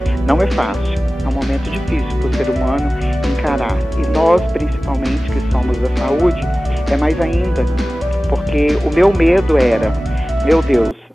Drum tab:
HH |xxxxxxxxxxxxxxxx|xxxxxxxxxxxxxxxx|xxxxxxxxxxxxxxox|xxxxxxxxxxxxxxxx|
CP |----x-------x---|----x-------x---|----x-------x---|----x-------x---|
SD |----o-------o---|----o-------o---|----o-------o---|----o-------o---|
BD |o-------o-o-----|o-----o-o-------|o-----o-o-o---o-|o-----o-o-------|

HH |xxxxxxxxxxxxxxxx|xxxxxxxxxxxxxxxx|
CP |----x-------x---|----x-------x---|
SD |----o-------o---|----o-------o---|
BD |o-------o-o-----|o-----o-o-------|